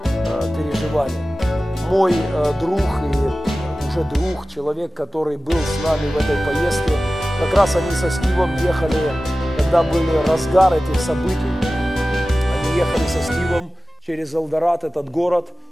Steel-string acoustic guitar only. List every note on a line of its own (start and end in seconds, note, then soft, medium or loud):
0.03 0.56 A2 medium
0.03 0.56 E3 medium
0.03 0.55 A3 medium
0.03 0.55 C#4 medium
0.03 0.54 E4 medium
0.03 0.53 C#5 medium
0.54 0.71 A3 soft
0.54 0.70 C#4 medium
0.54 0.71 E4 soft
0.54 0.71 C#5 medium
0.71 1.07 A2 medium
0.71 1.07 E3 medium
0.71 1.05 A3 medium
0.71 1.05 C#4 medium
0.71 1.06 E4 medium
0.71 1.07 C#5 medium
1.06 1.39 A3 medium
1.06 1.39 C#4 medium
1.06 1.40 E4 medium
1.06 1.41 C#5 medium
1.39 1.58 A2 medium
1.39 1.58 F#3 medium
1.39 1.58 A3 medium
1.39 1.58 C#4 medium
1.39 1.57 F#4 medium
1.39 1.56 A4 medium
1.57 1.72 A3 soft
1.57 1.74 C#4 medium
1.57 1.75 F#4 medium
1.57 1.75 A4 medium
1.73 2.08 A3 medium
1.73 2.08 C#4 medium
1.73 2.08 F#4 medium
1.73 2.09 A4 medium
2.07 2.26 A2 medium
2.07 2.26 F#3 medium
2.07 2.27 A3 medium
2.07 2.26 C#4 medium
2.07 2.25 F#4 medium
2.07 2.24 A4 loud
2.25 2.41 A3 medium
2.25 2.42 C#4 medium
2.25 2.43 F#4 medium
2.25 2.43 A4 medium
2.42 2.76 A3 medium
2.42 2.77 C#4 medium
2.42 2.77 F#4 medium
2.42 2.77 A4 medium
2.77 3.29 D3 medium
2.77 3.29 A3 medium
2.77 3.29 E4 medium
2.77 3.28 F#4 medium
2.77 3.27 A4 medium
3.28 3.44 E4 soft
3.28 3.45 F#4 soft
3.28 3.44 A4 medium
3.44 3.80 D3 medium
3.44 3.77 A3 medium
3.44 3.78 E4 medium
3.44 3.80 F#4 medium
3.44 3.80 A4 medium
3.78 4.14 A3 medium
3.78 4.15 E4 medium
3.78 4.15 F#4 medium
3.78 4.16 A4 medium
5.50 5.68 G3 medium
5.50 5.68 D4 medium
5.50 5.67 G4 medium
5.50 5.66 B4 medium
5.68 5.83 D4 soft
5.68 5.84 G4 medium
5.68 5.85 B4 medium
5.83 6.18 G3 medium
5.83 6.19 D4 medium
5.83 6.19 G4 medium
5.83 6.20 B4 medium
6.19 6.36 G3 medium
6.19 6.37 D4 medium
6.19 6.36 G4 medium
6.19 6.34 B4 medium
6.35 6.53 D4 soft
6.35 6.53 G4 soft
6.35 6.53 B4 medium
6.52 6.70 G3 medium
6.52 6.71 D4 medium
6.52 6.70 G4 medium
6.52 6.69 B4 medium
6.70 7.06 D4 soft
6.70 7.05 G4 soft
6.70 7.03 B4 medium
7.04 7.20 D4 soft
7.04 7.21 G4 soft
7.04 7.21 B4 medium
7.20 7.38 G3 medium
7.20 7.38 D4 medium
7.20 7.37 G4 medium
7.20 7.36 B4 medium
7.37 7.54 D4 soft
7.37 7.55 G4 soft
7.37 7.55 B4 medium
7.55 7.87 G3 medium
7.55 7.89 D4 medium
7.55 7.90 G4 medium
7.55 7.90 B4 medium
7.88 8.22 G3 medium
7.88 8.22 C4 medium
7.88 8.22 E4 medium
7.88 8.23 C5 medium
8.21 8.56 C3 medium
8.21 8.57 E3 medium
8.21 8.54 G3 medium
8.21 8.56 C4 medium
8.21 8.56 E4 medium
8.21 8.58 C5 medium
8.56 8.88 G3 medium
8.56 8.89 C4 medium
8.56 8.90 E4 medium
8.56 8.89 C5 medium
8.88 9.07 C3 medium
8.88 9.07 E3 medium
8.88 9.07 G3 medium
8.88 9.08 C4 medium
8.88 9.06 E4 medium
8.88 9.05 C5 medium
9.07 9.23 G3 soft
9.07 9.24 C4 soft
9.07 9.24 E4 medium
9.07 9.24 C5 medium
9.24 9.41 G3 medium
9.24 9.41 C4 medium
9.24 9.40 E4 medium
9.24 9.39 C5 medium
9.41 9.76 G3 soft
9.41 9.75 C4 medium
9.41 9.74 E4 medium
9.41 9.73 C5 medium
9.75 9.89 G3 soft
9.75 9.91 C4 medium
9.75 9.92 E4 medium
9.75 9.92 C5 medium
9.90 10.08 G3 medium
9.90 10.09 C4 medium
9.90 10.08 E4 medium
9.90 10.06 C5 medium
10.08 10.24 G3 medium
10.08 10.25 C4 medium
10.08 10.25 E4 medium
10.08 10.25 C5 medium
10.25 10.60 C3 medium
10.25 10.60 E3 medium
10.25 10.59 G3 medium
10.25 10.60 C4 loud
10.25 10.60 E4 loud
10.25 10.61 C5 medium
10.60 10.94 G3 medium
10.60 10.95 C4 medium
10.60 10.95 E4 medium
10.60 10.96 C5 medium
10.95 11.25 B3 medium
10.95 11.26 D4 medium
10.95 11.27 G4 loud
10.95 11.29 B4 medium
11.26 11.60 B3 medium
11.26 11.61 D4 medium
11.26 11.62 G4 medium
11.26 11.62 B4 medium
11.62 11.79 B3 medium
11.62 11.79 D4 medium
11.62 11.79 G4 medium
11.62 11.77 B4 medium
11.78 11.94 D4 soft
11.78 11.96 G4 soft
11.78 11.95 B4 soft
11.95 12.12 B3 medium
11.95 12.12 D4 medium
11.95 12.11 G4 medium
11.95 12.10 B4 medium
12.11 12.47 D4 soft
12.11 12.46 G4 soft
12.11 12.44 B4 medium
12.46 12.62 D4 soft
12.46 12.63 G4 soft
12.46 12.63 B4 medium
12.61 12.79 B3 medium
12.61 12.80 D4 medium
12.61 12.80 G4 medium
12.61 12.77 B4 medium
12.79 12.94 D4 soft
12.79 12.95 G4 soft
12.79 12.96 B4 medium
12.94 13.26 B3 medium
12.94 13.28 D4 medium
12.94 13.29 G4 medium
12.94 13.29 B4 medium
13.27 13.60 B3 medium
13.27 13.60 E4 medium
13.27 13.60 G#4 medium
13.27 13.60 B4 medium